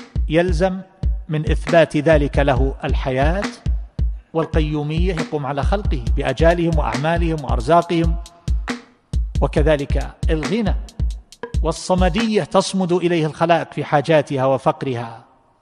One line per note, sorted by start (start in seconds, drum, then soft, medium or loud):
0.16 kick loud
0.48 kick medium
1.03 kick loud
1.47 kick medium
1.68 snare loud
1.68 clap medium
2.13 kick medium
2.35 kick medium
2.56 kick loud
2.89 kick medium
3.22 kick loud
3.44 snare loud
3.44 clap medium
3.66 kick loud
3.99 kick medium
4.43 cross-stick medium
4.54 kick medium
4.97 kick medium
5.19 snare loud
5.19 clap medium
5.63 kick medium
5.85 kick medium
6.07 kick loud
6.07 closed hi-hat medium
6.29 closed hi-hat medium
6.40 kick loud
6.51 closed hi-hat medium
6.73 kick medium
6.73 closed hi-hat medium
6.94 snare loud
6.94 clap medium
6.94 closed hi-hat medium
7.16 kick loud
7.38 closed hi-hat medium
7.49 kick medium
7.60 closed hi-hat medium
7.82 closed hi-hat medium
8.04 kick loud
8.04 closed hi-hat medium
8.26 closed hi-hat medium
8.48 kick medium
8.48 closed hi-hat medium
8.69 snare loud
8.69 clap medium
8.69 closed hi-hat medium
9.13 kick loud
9.13 closed hi-hat medium
9.35 kick medium
9.35 closed hi-hat medium
9.57 kick loud
9.57 closed hi-hat medium
9.79 closed hi-hat medium
9.90 kick loud
10.01 closed hi-hat medium
10.23 kick loud
10.23 closed hi-hat medium
10.44 snare loud
10.44 clap medium
10.44 closed hi-hat medium
10.67 kick loud
10.89 closed hi-hat medium
11.00 kick medium
11.10 closed hi-hat medium
11.32 closed hi-hat medium
11.43 cross-stick medium
11.54 kick loud
11.54 closed hi-hat medium
11.76 closed hi-hat medium
11.98 kick medium
11.98 open hi-hat medium
12.19 snare loud
12.19 clap medium
12.19 closed hi-hat medium